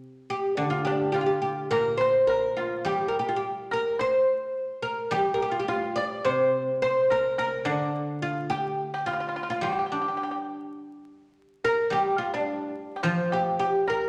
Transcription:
0.30 0.56 G4 medium
0.57 2.29 D3 medium
0.57 0.70 D4 medium
0.70 0.86 F4 medium
0.85 1.13 D4 medium
0.85 1.14 D4 medium
0.85 1.11 G4 medium
1.12 1.20 F4 medium
1.12 1.69 F4 medium
1.12 1.20 G4 medium
1.21 1.29 F4 medium
1.26 1.41 G4 medium
1.42 1.70 G4 medium
1.71 3.42 A#2 medium
1.71 1.97 A#4 medium
1.71 1.99 A#4 medium
1.97 2.27 C5 medium
1.97 2.28 C5 medium
2.27 2.58 A#4 medium
2.27 2.56 A#4 medium
2.57 2.87 F4 medium
2.57 2.85 F4 medium
2.85 4.54 G3 medium
2.85 3.05 G4 medium
2.85 3.06 G4 medium
3.08 3.17 A#4 medium
3.19 3.27 G4 medium
3.29 3.36 F4 medium
3.36 3.44 G4 medium
3.71 3.97 A#4 medium
3.71 4.00 A#4 medium
3.99 5.08 C5 medium
3.99 4.82 C5 medium
4.82 5.11 A#4 medium
5.11 6.82 G3 medium
5.11 5.31 G4 medium
5.11 5.33 G4 medium
5.34 5.42 A#4 medium
5.42 5.51 G4 medium
5.51 5.60 F4 medium
5.59 5.69 G4 medium
5.68 5.98 F4 medium
5.68 5.95 F4 medium
5.96 6.25 D5 medium
5.96 6.24 D5 medium
6.24 7.67 C3 medium
6.24 6.81 C5 medium
6.24 6.79 C5 medium
6.82 7.11 C5 medium
6.82 7.09 C5 medium
7.10 7.37 A#4 medium
7.38 7.65 A#4 medium
7.38 7.68 A#4 medium
7.65 9.34 D3 medium
7.65 8.46 D4 medium
7.65 8.22 D4 medium
8.22 8.52 F4 medium
8.50 9.03 G4 medium
8.50 8.90 G4 medium
8.94 9.07 G4 medium
9.06 9.49 F4 medium
9.06 9.12 F4 medium
9.13 9.19 F4 soft
9.20 9.27 F4 medium
9.28 9.35 F4 soft
9.36 9.42 F4 medium
9.43 9.50 F4 soft
9.50 9.64 F4 medium
9.50 9.58 F4 medium
9.61 11.34 G3 medium
9.61 10.45 G4 medium
9.61 9.70 G4 medium
9.72 9.78 G4 soft
9.79 9.85 G4 soft
9.86 9.92 G4 soft
9.92 11.07 D4 soft
9.92 10.00 G4 soft
10.01 10.07 G4 soft
10.08 10.15 G4 soft
10.17 10.22 G4 soft
10.23 10.30 G4 soft
10.31 10.38 G4 soft
11.64 11.90 A#4 medium
11.64 11.92 A#4 loud
11.90 13.59 G3 medium
11.90 12.31 G4 medium
11.90 12.18 G4 medium
12.18 12.34 F4 medium
12.34 12.73 D4 medium
12.96 13.02 G4 medium
13.03 14.08 F3 medium
13.03 13.30 F4 medium
13.03 13.34 F4 medium
13.32 13.58 G4 medium
13.59 13.89 G4 medium
13.59 13.86 G4 medium
13.88 14.08 A#4 medium

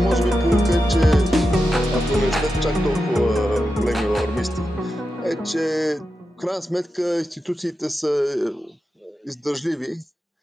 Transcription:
0.00 0.33 A#1 loud
0.00 1.48 A#3 medium
0.00 1.49 A#4 medium
0.00 1.52 A#4 medium
0.00 1.51 D5 medium
0.00 1.52 D5 medium
0.00 1.52 F5 medium
0.00 1.52 D6 medium
0.11 0.29 B3 medium
0.11 0.28 B4 medium
0.11 closed hi-hat soft
0.21 closed hi-hat medium
0.31 0.51 B1 loud
0.31 0.49 A#3 medium
0.31 0.49 A#4 medium
0.31 closed hi-hat medium
0.52 0.71 A#1 loud
0.52 1.09 G#3 medium
0.52 1.09 G#4 medium
0.52 closed hi-hat soft
0.59 closed hi-hat medium
0.65 closed hi-hat medium
0.72 0.92 A#1 loud
0.72 closed hi-hat medium
0.92 1.41 A#1 loud
0.92 closed hi-hat medium
1.02 kick medium
1.13 1.30 F#3 medium
1.13 1.30 F#4 medium
1.13 kick loud
1.13 closed hi-hat soft
1.19 closed hi-hat medium
1.26 closed hi-hat medium
1.33 1.50 F3 medium
1.33 1.50 F4 medium
1.33 snare loud
1.33 open hi-hat medium
1.43 1.53 A#1 loud
1.50 2.12 D#1 loud
1.50 2.51 D#3 medium
1.50 2.52 D#4 medium
1.50 1.70 F#4 loud
1.50 3.14 A#4 medium
1.50 3.14 D#5 medium
1.50 3.14 F#5 medium
1.50 3.14 D#6 medium
1.50 closed hi-hat medium
1.50 downlifter medium
1.54 1.71 F#3 medium
1.54 2.53 F#4 medium
1.54 2.54 A#4 medium
1.73 1.91 B3 medium
1.73 1.91 B4 medium
1.73 clap medium
1.73 closed hi-hat soft
1.84 closed hi-hat medium
1.94 2.11 A#3 medium
1.94 2.11 A#4 medium
1.94 closed hi-hat soft
2.01 closed hi-hat soft
2.07 closed hi-hat medium
2.14 2.53 D#1 loud
2.14 2.72 G#3 medium
2.14 2.71 G#4 medium
2.14 closed hi-hat medium
2.34 clap loud
2.34 closed hi-hat soft
2.39 closed hi-hat medium
2.45 closed hi-hat medium
2.50 3.15 D#3 soft
2.50 closed hi-hat medium
2.54 2.76 D#1 loud
2.54 3.15 D#4 medium
2.54 3.16 F#4 soft
2.54 3.16 A#4 medium
2.54 closed hi-hat medium
2.75 2.94 F1 loud
2.75 2.93 F#3 medium
2.75 2.92 F#4 medium
2.75 closed hi-hat medium
2.95 3.13 F3 medium
2.95 3.12 F4 medium
2.95 closed hi-hat medium
3.12 3.74 C#2 loud
3.12 4.73 C#3 medium
3.12 4.74 C#4 medium
3.12 4.76 G#4 medium
3.12 3.33 G#4 loud
3.12 4.76 C#5 medium
3.12 4.76 F5 medium
3.12 4.76 C#6 medium
3.12 closed hi-hat medium
3.17 3.33 G#3 medium
3.17 4.75 F4 medium
3.17 4.76 G#4 medium
3.36 3.53 B3 medium
3.36 3.53 B4 medium
3.36 closed hi-hat medium
3.56 3.74 A#3 medium
3.56 3.73 A#4 medium
3.56 closed hi-hat medium
3.76 4.15 B1 loud
3.76 4.34 G#3 medium
3.76 4.33 G#4 medium
3.76 closed hi-hat medium
3.81 closed hi-hat medium
3.86 closed hi-hat medium
3.91 closed hi-hat medium
3.96 clap loud
3.96 closed hi-hat medium
4.17 4.36 C#2 loud
4.17 clap loud
4.17 closed hi-hat medium
4.37 4.57 C#2 loud
4.37 4.55 F#3 medium
4.37 4.54 F#4 medium
4.37 closed hi-hat medium
4.44 closed hi-hat medium
4.51 closed hi-hat medium
4.57 4.77 C#2 loud
4.57 4.75 F3 medium
4.57 4.74 F4 medium
4.74 6.35 B2 medium
4.74 6.36 B3 medium
4.74 4.95 F#4 loud
4.74 6.38 B4 medium
4.74 6.38 D#5 medium
4.74 6.38 F#5 medium
4.74 6.38 D#6 medium
4.78 4.95 F#3 medium
4.78 6.37 D#4 medium
4.78 6.38 F#4 medium
4.98 5.15 B3 medium
4.98 5.15 B4 medium
5.18 5.36 A#3 medium
5.18 5.35 A#4 medium
5.39 5.96 G#3 medium
5.39 5.96 G#4 medium
5.99 6.17 F#3 medium
5.99 6.16 F#4 medium
6.20 6.37 F3 medium
6.20 6.37 F4 medium
6.36 7.97 A#3 medium
6.36 6.57 F4 loud
6.36 7.98 A#4 medium
6.36 8.00 A#4 medium
6.36 8.00 D5 medium
6.36 8.00 F5 medium
6.36 8.00 D6 medium
6.40 6.57 F3 medium
6.40 7.99 D5 medium
6.40 8.00 F5 medium
6.60 6.78 B3 medium
6.60 6.77 B4 medium
6.80 6.98 A#3 medium
6.80 6.97 A#4 medium
7.01 7.58 G#3 medium
7.01 7.58 G#4 medium
7.61 7.79 F#3 medium
7.61 7.78 F#4 medium
7.82 7.99 F3 medium
7.82 7.99 F4 medium

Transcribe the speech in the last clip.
може би, полука е, че ако не сме чак толкова големи алармисти, е, че в крайна сметка институциите са издържливи